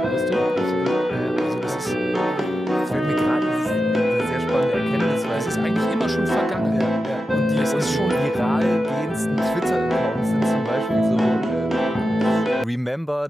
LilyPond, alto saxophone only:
\new Staff \with { instrumentName = "Alto saxophone" } { \time 7/8 \tempo 4 = 116 c''8 b'8 a'8 b'8 g'8 b'8 a'8 | g'8 a'8 g'8 r8 dis'4. | c''8 b'8 a'8 b'8 g'8 b'8 a'8 | g'8 a'8 g'8 fis'8 e'4 r8 |
c''8 b'8 a'8 b'8 g'8 b'8 a'8 | g'8 a'8 fis'8 g'8 a'4. | e'8 fis'8 e'8 g'8 a'4 b'32 c''32 b'16 | }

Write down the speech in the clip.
weißt du? Ja, absolut. Ja, ja. Also das ja. ist, äh, Es fällt mir gerade, es ist eine, sehr spannende Erkenntnis, weil das ist eigentlich immer schon vergangen. Ja, ja. Und die, Es und ist die schon- viral gehendsten Twitter-Accounts sind zum Beispiel so äh, Remember